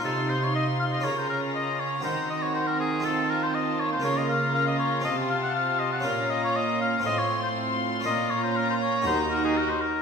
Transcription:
X:1
M:4/4
L:1/16
Q:1/4=120
K:Bbm
V:1 name="Violin section"
c'8 b8- | b8 =a8 | b8 =a8 | b8 c'8 |
b16 |]
V:2 name="Oboe"
=A2 c d e2 f e d c B2 e2 d2 | c2 e d c B A2 =A2 B c e2 d c | d e f2 f e d2 e2 f g f2 e g | f2 e d e2 f2 e d2 c z4 |
e2 d c B c d2 c2 B A B c B2 |]
V:3 name="Violin section"
F16 | G8 F8- | F16- | F8 F8- |
F8 G8 |]
V:4 name="Harpsichord"
[EF]8 [DFB]8 | [CGB]8 [CF=A]8 | [B,FB]8 [CF=A]8 | [DFB]8 [CFc]8 |
[DFB]8 [EGB]8 |]
V:5 name="Harpsichord" clef=bass
C,8 D,8 | E,16 | D,8 C,8 | B,,8 =A,,8 |
B,,8 E,,8 |]
V:6 name="Viola section"
E8 D8 | C16 | B,8 C8 | D8 C8 |
D8 E8 |]
V:7 name="Cello section" clef=bass
C,8 D,8 | E,16 | D,8 C,8 | B,,8 =A,,8 |
B,,8 E,,8 |]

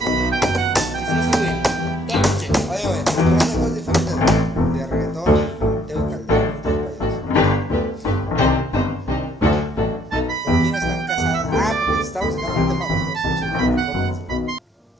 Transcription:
X:1
M:3/4
L:1/16
Q:1/4=173
K:Em
V:1 name="Bandoneon"
b3 g3 f2 a2 g2- | g8- g2 z2 | [K:G] z12 | z12 |
z12 | z12 | z12 | z12 |
z12 | z8 a2 b2- | [K:Em] b3 g4 f3 e2 | g2 d4 z2 b2 c'2- |
c'3 b4 a3 g2 | b2 f4 z2 b2 c'2 |]
V:2 name="String section"
[B,^DF]4 [B,DF]4 [B,DF]4 | [B,EG]4 [B,EG]4 [B,EG]4 | [K:G] z12 | z12 |
z12 | z12 | [DFA]2 z2 [DFA]2 z2 [DFA]2 z2 | [DGB]2 z2 [DGB]2 z2 [DGB]2 z2 |
[D_Ec]2 z2 [DEc]2 z2 [DEc]2 z2 | [DFA]2 z2 [DFA]2 z2 [B,^DA]2 z2 | [K:Em] z12 | z12 |
z12 | z12 |]
V:3 name="Upright piano" clef=bass
[B,,,B,,^D,F,B,F]4 [F,,,F,,D,F,B,F]4 [B,,,B,,D,F,B,F]4 | [E,,E,G,B,G]4 [B,,,B,,E,G,B,G]4 [E,,E,G,B,G]4 | [K:G] [G,,,G,,D,G,B,G]2 z2 [D,,D,G,B,G]2 z2 [G,,,G,,D,G,B,G]2 z/2 ^C,,/2 D,,/2 _E,,/2 | [E,,E,G,B,F]2 z2 [B,,,B,,E,G,B,F]2 z2 [E,,E,G,B,F]2 z/2 F,,,/2 G,,,/2 _A,,,/2 |
[A,,,A,,E,A,CA]2 z2 [E,,,E,,E,A,CA]2 z2 [A,,,A,,E,A,CA]2 z2 | [D,,D,F,A,DA]2 z2 [A,,,A,,F,A,DA]2 z2 [D,,D,F,A,DA]2 z2 | [A,,,A,,F,A,DA]2 z2 [D,,D,F,A,DA]2 z2 [A,,,A,,F,A,DA]2 z/2 E,,/2 =F,,/2 ^F,,/2 | [G,,,G,,D,G,B,G]2 z2 [D,,D,G,B,G]2 z2 [G,,,G,,D,G,B,G]2 z/2 A,,,/2 _B,,,/2 =B,,,/2 |
[C,,C,_E,CDG]2 z2 [G,,,G,,E,CDG]2 z2 [C,,C,E,CDG]2 z2 | [D,,D,F,A,DA]2 z2 [A,,,A,,F,A,DA]2 z2 [B,,,B,,F,B,^DA]2 z2 | [K:Em] [E,,E,G,B,G]2 z2 [B,,,B,,E,G,B,G]2 z2 [E,,E,G,B,G]2 z/2 B,,,/2 C,,/2 ^C,,/2 | [D,,D,G,B,G]2 z2 [D,,D,G,B,G]2 z2 [D,,D,G,B,G]2 z/2 A,,,/2 ^A,,,/2 B,,,/2 |
[C,,C,E,G,CG]2 z2 [G,,,G,,E,G,CG]2 z2 [C,,C,E,G,CG]2 z/2 ^G,,,/2 A,,,/2 ^A,,,/2 | [B,,,B,,^D,F,B,F]2 z2 [F,,,F,,D,F,B,F]2 z2 [B,,,B,,D,F,B,F]2 z2 |]
V:4 name="Double bass" clef=bass
B,,,4 F,,,4 B,,,4 | E,,4 B,,,4 E,,4 | [K:G] G,,,2 z2 D,,2 z2 G,,,2 D,,2 | E,,2 z2 B,,,2 z2 E,,2 G,,,2 |
A,,,2 z2 E,,,2 z2 A,,,2 z2 | D,,2 z2 A,,,2 z2 D,,2 z2 | A,,,2 z2 D,,2 z2 A,,,2 =F,,,2 | G,,,2 z2 D,,2 z2 G,,,2 _B,,,2 |
C,,2 z2 G,,,2 z2 C,,2 z2 | D,,2 z2 A,,,2 z2 B,,,2 z2 | [K:Em] E,,2 z2 B,,,2 z2 E,,2 C,,2 | D,,2 z2 D,,2 z2 D,,2 ^A,,,2 |
C,,2 z2 G,,,2 z2 C,,2 A,,,2 | B,,,2 z2 F,,,2 z2 B,,,2 z2 |]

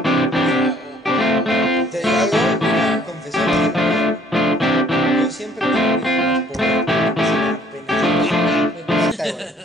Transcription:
X:1
M:4/4
L:1/16
Q:"Swing 16ths" 1/4=105
K:C
V:1 name="Clean electric guitar"
[E,CDG] z [E,CDG] [CDG] z3 [CDG] [A,CF] z [A,CF] [CF] z2 [A,F] z | [E,A,^CG] z [E,A,CG] [A,CG] z3 [A,CG] [F,A,DF] z [F,A,DF] [A,DF] z2 [F,A,DF] z | [E,CDG] z [E,CDG] [CDG] z3 [CDG] [A,CF] z [CF] [CF] z2 [A,CF] z | [E,A,^CG] z [E,A,CG] [A,CG] z3 [A,CG] [F,A,DF] z [F,A,DF] [A,DF] z2 [F,A,DF] z |]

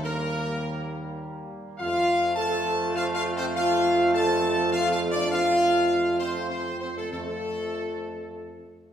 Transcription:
X:1
M:3/4
L:1/16
Q:1/4=102
K:Fmix
V:1 name="Trumpet section"
B8 z4 | f4 a4 (3f2 f2 c2 | f4 a4 (3f2 f2 d2 | f6 c2 c2 c A |
A8- A2 z2 |]
V:2 name="French horn section"
B,8 z4 | F4 A4 (3F2 F2 C2 | F4 A4 (3F2 F2 D2 | F6 C2 C2 C A, |
A,8- A,2 z2 |]
V:3 name="Trombone section" clef=bass
[G,B,]12 | [F,A,]12- | [F,A,]12- | [F,A,]12 |
[F,A,]8- [F,A,]2 z2 |]
V:4 name="Tuba" clef=bass
E,,8- E,,2 z2 | F,,12- | F,,12- | F,,12 |
F,,8- F,,2 z2 |]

